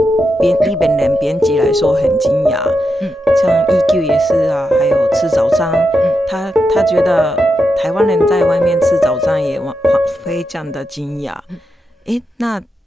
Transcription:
0.00 A4
0.19 E5
0.40 C#5
0.60 D#5
0.81 E5
1.01 C#5
1.42 A4
1.63 G#4
1.84 C#5
2.04 C5
2.25 C#5
2.45 D#5
2.66 C#5
3.27 C#5
3.48 E5
3.68 C#5
3.89 D#5
4.09 E5
4.30 C#5
4.71 C5
4.91 C#5
5.12 E5
5.33 C#5
5.52 D#5
5.73 E5
5.94 C#5
6.56 A4
6.76 E5
6.97 C#5
7.18 D#5
7.38 E5
7.59 C#5
8.00 A4
8.21 G#4
8.41 C#5
8.61 C5
8.82 C#5
9.02 D#5
9.23 C#5
9.85 C#5

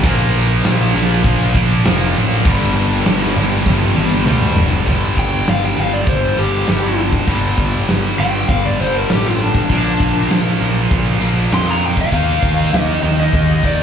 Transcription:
0.03 A#1 A#2 F3 A#3, kick, open hi-hat
0.34 open hi-hat
0.64 A#1, snare, open hi-hat
0.94 A#1 A#2 F3 A#3, open hi-hat
1.24 A#1 A#2 F3 A#3, kick, open hi-hat
1.54 A#1 A#2 F3 A#3, kick, open hi-hat
1.85 F1 A#2 F3 A#3, snare, open hi-hat
2.15 A1, open hi-hat
2.45 G1 G2 D3 G3, kick, open hi-hat
2.76 open hi-hat
3.05 G1, snare, open hi-hat
3.36 G1 G2 D3 G3, open hi-hat
3.66 G1 G2 D3 G3, kick, snare
3.96 G1 G2 D3 G3, high tom
4.26 D2 G2 D3 G3, mid tom
4.41 mid tom
4.56 F1, floor tom
4.72 floor tom
4.87 G1 G2 D3 G3, kick, crash
5.17 G1 G5, kick, crash
5.47 G1 F5, snare, crash
5.65 G5
5.75 G1 G2 D3 G3 F5, crash
5.93 D5
6.07 G1 C5, kick, crash
6.37 G1 G2 D3 G3 G4, crash
6.67 G1 G2 D3 G3, snare, crash
6.97 crash
7.13 kick
7.27 G1 G2 D3 G3, kick, crash
7.57 G1, kick, crash
7.88 G1, snare, crash
8.18 G1 G2 D3 G3 G5, crash
8.48 G1 F5, kick, crash
8.65 D5
8.79 G1 G2 D3 G3 C5, crash
8.96 A#4
9.09 A1 G2 D3 G3 G4, snare, crash
9.28 F4
9.40 D4, crash
9.55 kick
9.69 A#1 A#2 F3 A#3 D4, kick, crash
10.00 A#1, kick, crash
10.30 A#1, snare, crash
10.47 snare
10.60 A#1 A#2 F3 A#3, crash
10.77 snare
10.91 A#1, kick, crash
11.21 A#1 A#2 F3 A#3, crash
11.52 F2 A#2 F3 A#3 C6, snare, crash
11.70 A#5
11.82 G5, crash
11.97 F5, kick
12.12 D#2 D#3 A#3 D#4, kick, crash
12.43 D#2, kick, crash
12.73 D#2, snare, crash
12.80 D#5
13.02 D#2 D#3 A#3 D#4, crash
13.20 D#5
13.33 D#2 D#5, kick, crash
13.63 D#2 D#3 A#3 D#4 D5, kick, crash

